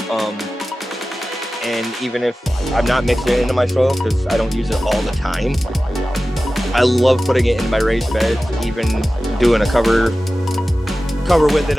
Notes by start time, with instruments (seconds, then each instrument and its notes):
Already playing: supersaw synth F#2 F#3 C#4 A4, violin section C#4 C#5, ambient pad A4 C#5 F#5, riser
0.20 snare, closed hi-hat
0.40 violin section C#4 C#5, snare, closed hi-hat
0.61 snare, closed hi-hat, low woodblock
0.65 closed hi-hat
0.68 closed hi-hat, low woodblock
0.82 supersaw synth C#2 C#3 F4 G#4, violin section B3 B4, ambient pad G#4, snare, closed hi-hat
0.92 snare
1.02 snare, closed hi-hat
1.13 snare
1.23 snare, closed hi-hat
1.33 snare
1.43 snare, closed hi-hat
1.54 snare, low woodblock
1.64 snare, closed hi-hat
1.74 snare
1.84 snare, closed hi-hat
1.95 snare
2.46 wobble bass F#1, supersaw synth A3 C#4 F#4, kick, closed hi-hat, crash, impact
2.67 synth stab C#4 F#4 A4, closed hi-hat
2.87 wobble bass F#1, snare, closed hi-hat
3.08 wobble bass F#1, synth stab C#4 F#4 A4, kick, open hi-hat
3.18 low woodblock
3.28 snare, closed hi-hat
3.49 wobble bass F#2, closed hi-hat
3.69 closed hi-hat
3.90 closed hi-hat, low woodblock
3.93 closed hi-hat
3.97 closed hi-hat, low woodblock
4.10 kick, closed hi-hat
4.31 wobble bass F#1, synth stab C#4 F#4 A4, snare, closed hi-hat
4.52 closed hi-hat
4.72 wobble bass F#1, synth stab C#4 F#4 A4, kick, open hi-hat
4.83 low woodblock
4.93 snare, closed hi-hat
5.13 wobble bass F#1, kick, closed hi-hat
5.34 closed hi-hat
5.54 wobble bass G#1, kick, closed hi-hat
5.58 closed hi-hat
5.61 wobble bass A1, closed hi-hat
5.75 wobble bass F#1, kick, closed hi-hat
5.95 synth stab C#4 F#4 A4, closed hi-hat
6.16 wobble bass F#1, snare, closed hi-hat
6.36 wobble bass F#1, synth stab C#4 F#4 A4, kick, open hi-hat
6.47 low woodblock
6.57 snare, closed hi-hat
6.78 wobble bass F#2, closed hi-hat
6.98 closed hi-hat
7.19 closed hi-hat, low woodblock
7.22 closed hi-hat
7.26 closed hi-hat, low woodblock
7.39 kick, closed hi-hat
7.60 wobble bass F#1, synth stab C#4 F#4 A4, snare, closed hi-hat
7.80 closed hi-hat
8.01 wobble bass C#2, kick, open hi-hat
8.11 low woodblock
8.21 snare, closed hi-hat
8.42 wobble bass C2, kick, closed hi-hat
8.52 synth stab C#4 F#4 A4
8.62 wobble bass F#1, closed hi-hat
8.83 synth stab C#4 F#4 A4, kick, closed hi-hat
8.87 closed hi-hat
8.90 wobble bass C#2, closed hi-hat
9.04 wobble bass F#1, supersaw synth B4, kick, closed hi-hat
9.24 synth stab C#4 F#4 A4, closed hi-hat
9.45 wobble bass F#1, snare, closed hi-hat
9.65 wobble bass F#1, synth stab C#4 F#4 A4, kick, open hi-hat
9.76 low woodblock
9.86 snare, closed hi-hat
10.06 wobble bass F#2, closed hi-hat
10.27 closed hi-hat
10.47 closed hi-hat, low woodblock
10.51 closed hi-hat
10.54 closed hi-hat, low woodblock
10.68 kick, closed hi-hat
10.88 wobble bass F#1, synth stab C#4 F#4 A4, snare, closed hi-hat
11.09 closed hi-hat
11.30 wobble bass F#1, synth stab C#4 F#4 A4, kick, open hi-hat
11.40 low woodblock
11.50 snare, closed hi-hat
11.71 wobble bass F#1, kick, closed hi-hat